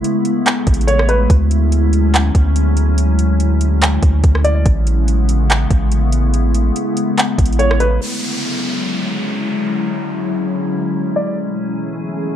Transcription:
Already playing: ambient pad C#3 G#3 A3 B3 E4
0.04 closed hi-hat
0.25 closed hi-hat
0.46 clap, closed hi-hat
0.67 808-style bass A1, kick, closed hi-hat
0.74 closed hi-hat
0.81 closed hi-hat
0.87 felt piano C#5, closed hi-hat
0.99 cross-stick
1.09 felt piano B4, closed hi-hat
1.30 808-style bass D2, ambient pad D3 F#3 C#4, kick, closed hi-hat
1.51 closed hi-hat
1.72 closed hi-hat
1.93 closed hi-hat
2.14 clap, closed hi-hat
2.35 808-style bass D2, kick, closed hi-hat
2.56 closed hi-hat
2.77 closed hi-hat
2.98 closed hi-hat
3.19 closed hi-hat
3.40 closed hi-hat
3.61 closed hi-hat
3.82 clap, closed hi-hat
4.03 808-style bass D2, kick, closed hi-hat
4.24 808-style bass D2, kick, closed hi-hat
4.35 cross-stick
4.44 felt piano D5, closed hi-hat
4.65 808-style bass A1, ambient pad C#3 G#3 A3 B3 E4, kick, closed hi-hat
4.87 closed hi-hat
5.08 closed hi-hat
5.29 closed hi-hat
5.50 clap, closed hi-hat
5.71 808-style bass A1, kick, closed hi-hat
5.92 closed hi-hat
6.12 closed hi-hat
6.34 closed hi-hat
6.54 closed hi-hat
6.76 closed hi-hat
6.97 closed hi-hat
7.18 clap, closed hi-hat
7.38 808-style bass A1, kick, closed hi-hat
7.46 closed hi-hat
7.52 closed hi-hat
7.59 felt piano C#5, closed hi-hat
7.71 cross-stick
7.80 felt piano B4, closed hi-hat
8.01 ambient pad D3 F#3 G#3 C#4 E4, downlifter
11.16 felt piano D5
11.37 ambient pad B2 E3 A3 G#4

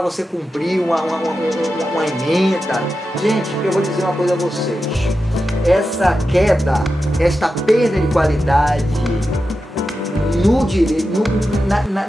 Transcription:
0.52 string section G3 B3 C4 D4 A4, shaker
0.69 shaker
0.97 shaker
1.09 shaker
1.24 shaker
1.52 shaker
1.64 shaker
1.80 shaker
2.07 shaker
2.19 shaker
2.34 shaker
2.45 string section F#3
2.62 shaker
2.71 tine electric piano D3 A3 E4 F#4 C5, shaker
2.90 shaker
3.14 tine electric piano D3 A3 E4 F#4 B4, shaker
3.29 shaker
3.45 shaker
3.51 tine electric piano D3 A3
3.56 tine electric piano E4 F#4 B4
3.72 shaker
3.84 shaker
4.00 shaker
4.28 shaker
4.40 shaker
4.52 tine electric piano D3 A3 E4 F#4 C5, shaker
4.83 shaker
4.91 fretless electric bass A1, tine electric piano A3 E4 G4 B4 C5 D5, kick, shaker
5.09 muted conga, shaker
5.34 tine electric piano A3 E4 G4 B4 C5, muted conga, high conga, shaker
5.38 tine electric piano D5
5.49 finger snap, shaker
5.65 shaker
5.72 tine electric piano A3 E4 G4
5.76 tine electric piano B4 C5 D5, muted conga
5.92 high conga, shaker
6.04 fretless electric bass A1, kick, muted conga, shaker
6.20 low conga, shaker
6.31 fretless electric bass D2, kick
6.47 muted conga, shaker
6.59 high conga, shaker
6.72 tine electric piano D3 D4 E4 F#4 C5, muted conga, shaker
6.86 fretless electric bass D2, finger snap
7.02 shaker
7.12 tine electric piano D3 D4 E4 F#4 C5, kick, muted conga, shaker
7.30 shaker
7.41 muted conga
7.55 tine electric piano D3 D4 E4 F#4 B4, high conga, shaker
7.69 finger snap, shaker
7.84 muted conga, shaker
7.93 fretless electric bass D2, tine electric piano D3 D4 E4
7.98 tine electric piano F#4 B4
8.11 kick, muted conga, shaker
8.24 kick, shaker
8.39 low conga, shaker
8.50 kick, muted conga
8.67 fretless electric bass A1, shaker
8.79 muted conga, shaker
8.92 tine electric piano D3 D4 E4 F#4 C5, shaker
9.06 finger snap
9.21 muted conga, shaker
9.31 tine electric piano G3 D4 F4 A4 B4, kick, shaker
9.50 muted conga, shaker
9.75 tine electric piano G3 D4 F4 A4 B4, high conga, shaker
9.89 finger snap, muted conga, shaker
10.05 shaker
10.13 fretless electric bass G1, tine electric piano G3 D4, muted conga
10.17 tine electric piano F4 A4 B4
10.32 high conga, shaker
10.43 fretless electric bass D2, kick, shaker
10.59 muted conga, low conga, shaker
10.71 kick
10.86 muted conga, shaker
10.98 high conga, shaker
11.13 tine electric piano G3 D4 F4 A4, shaker
11.17 tine electric piano B4
11.25 fretless electric bass B1, finger snap, muted conga
11.42 shaker
11.52 fretless electric bass C2, tine electric piano C3 C4 E4 B4 D5, kick, muted conga, shaker
11.70 shaker

